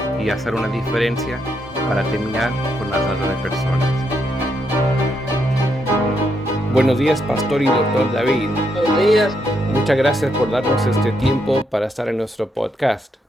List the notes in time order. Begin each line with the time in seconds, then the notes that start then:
Already playing: D5 D6
0.00 C2 C3 D#3 G3 C4 D5 C6
0.27 D#4 G4 D5
0.56 C2 C3 D#4 G4 D5 C6 D6
0.86 D#4 G4 D5
1.16 C2 C3 D#4 G4 D5 G6
1.46 D#4 G4 D5
1.74 C2 C3 D#3 G3 C4 D#4 G4 D5
2.04 D#4 G4 D5
2.34 C2 C3 D#4 G4 D5
2.64 D#4 G4 D5
2.92 C2 C3 D#3 G3 C4 D#4 G4 D5
3.23 D#4 G4 D5
3.51 C2 C3 D#4 G4 D5
3.81 D#4 G4 D5
4.10 C2 C3 D#4 G4 D5
4.40 D#4 G4 D5
4.69 C2 C3 D#3 G3 C4 D#4 G4 D5
4.99 D#4 G4 D5
5.28 C2 C3 D#4 G4 D5
5.57 D#4 G4 D5
5.86 G#1 G#2 D#3 G#3 B3 D#4 G#4 B4 D#6
6.16 D#4 G#4 B4
6.46 G#1 G#2 D#4 G#4 B4 E6
6.76 D#4 G#4 B4
7.06 G#1 G#2 D#4 G#4 B4 A#6
7.36 D#4 G#4 B4
7.65 G#1 G#2 D#3 G#3 B3 D#4 G#4 B4 A#5
7.96 D#4 G#4 B4
8.26 G#1 G#2 D#4 G#4 B4
8.56 D#4 G#4 B4
8.86 G#1 G#2 D#3 G#3 B3 D#4 G#4 B4
9.15 D#4 G#4 B4
9.45 G#1 G#2 D#4 G#4 B4
9.75 D#4 G#4 B4
10.04 G#1 G#2 D#4 G#4 B4
10.34 D#4 G#4 B4
10.40 B6
10.64 G#1 G#2 D#3 G#3 B3 D#4 G#4 B4
10.93 D#4 G#4 B4
11.24 G#1 G#2 D#4 G#4 B4
11.54 D#4 G#4 B4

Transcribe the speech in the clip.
y hacer una diferencia para terminar con la trata de personas. Buenos días, pastor y doctor David. Buenos días. Muchas gracias por darnos este tiempo para estar en nuestro podcast.